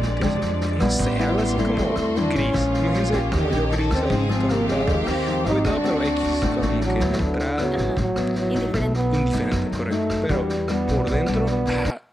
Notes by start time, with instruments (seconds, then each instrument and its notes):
Already playing: upright bass A#1, nylon-string guitar A#2 G#3 D4 G4, string section G#3 C4 D4 D5
0.02 kick, snare
0.21 upright bass F2, nylon-string guitar F3 G#3 D4 G4, kick, cross-stick, snare
0.41 upright bass F2, snare
0.61 snare
0.80 upright bass A#1, nylon-string guitar G3 E4, trombone B3, kick, cross-stick, snare
0.99 upright bass A1, nylon-string guitar A2, string section A3 C6, violin section G4, kick, snare
1.19 nylon-string guitar G3 E4, trombone B3, snare
1.38 cross-stick, snare
1.57 nylon-string guitar G3 C4 E4, trombone A3, kick, snare
1.77 upright bass E2, nylon-string guitar E3, violin section F#4, kick, snare
1.96 upright bass E2, trombone A3, cross-stick, snare
2.16 nylon-string guitar G3 C4 E4, trombone D4, snare
2.35 upright bass A1, trombone C#4, kick, snare
2.53 upright bass A#1, nylon-string guitar A#2 F3 G#3 C#4, string section A#3 G#4 C#5, violin section F4, kick, cross-stick, snare
2.74 snare
2.93 snare
3.12 nylon-string guitar A#3 C#4 G4, kick, snare
3.32 upright bass D#2, nylon-string guitar D#3, string section C#4 G4 D#5, violin section G4, kick, cross-stick, snare
3.51 upright bass A#1, nylon-string guitar A#3 C#4 G4, snare
3.71 violin section A4, snare
3.90 upright bass D#2, trombone C4, kick, cross-stick, snare
4.03 violin section G4
4.10 upright bass G#1, nylon-string guitar G#2 F3 C4 D#4, string section G#3 C4 F5, violin section G#4, kick, snare
4.29 nylon-string guitar F3 C4 D#4, trombone C4, snare
4.49 trombone A#3, violin section G4, cross-stick, snare
4.68 trombone G#3, kick, snare
4.87 upright bass D#2, nylon-string guitar D#3 F3 C4 D#4, trombone G#3, kick, snare
5.07 upright bass D#2, trombone C4, cross-stick, snare
5.26 nylon-string guitar F3 C4 D#4, snare
5.45 upright bass G#1, trombone D#4, kick, snare
5.64 upright bass D2, nylon-string guitar D3 A3 C4 F#4, trombone D4, string section F#4 D5, violin section F#4, kick, cross-stick, snare
5.84 nylon-string guitar A3 C4 F#4, snare
6.04 snare
6.23 kick, snare
6.42 upright bass A1, nylon-string guitar A2 A3 C4 F#4, kick, cross-stick, snare
6.61 upright bass A1, snare
6.81 violin section D4, snare
6.85 trombone F#3
7.00 upright bass D2, nylon-string guitar F#3 B3 E4, snare
7.13 snare
7.19 upright bass D2, nylon-string guitar D3, trombone D3, kick, snare
7.39 snare
7.58 nylon-string guitar F#3 B3 E4, trombone F#3, cross-stick, snare
7.77 upright bass A1, kick, snare
7.97 upright bass A1, nylon-string guitar A2, trombone F#3, kick, snare
8.16 upright bass A1, nylon-string guitar F#3 B3 E4, cross-stick, snare
8.35 trombone F#3, snare
8.54 nylon-string guitar F#3 A3 D#4, kick, snare
8.74 upright bass B1, nylon-string guitar B2, trombone A3, kick, cross-stick, snare
8.94 trombone B3, snare
9.12 snare
9.32 upright bass F#2, nylon-string guitar F#3 A3 D#4, kick, snare
9.51 nylon-string guitar F#2, upright bass F#2, kick, cross-stick, snare
9.71 upright bass F#2, snare
9.90 nylon-string guitar F#3 A3 D#4, trombone A3, snare
10.10 kick, cross-stick, snare
10.29 upright bass E2, nylon-string guitar E3 G3 D4 F#4, trombone G3, kick, snare
10.49 snare
10.68 nylon-string guitar G3 D4 F#4, trombone B3, cross-stick, snare
10.87 upright bass B1, kick, snare
11.06 upright bass B1, nylon-string guitar B2, trombone B3, kick, snare
11.26 upright bass B1, nylon-string guitar G3 D4 F#4, cross-stick, snare
11.46 trombone B3, snare
11.66 nylon-string guitar E3 A#3 D4, kick, snare
11.85 upright bass F#2, nylon-string guitar F#2, trombone D4, kick, cross-stick, snare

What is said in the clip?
no tiene sentimiento, no sé, algo así como gris. Imagínense como yo gris ahí, todo aguitado. No aguitado, pero X, como que neutral. Indiferente. Indiferente, correcto. Pero por dentro, ah,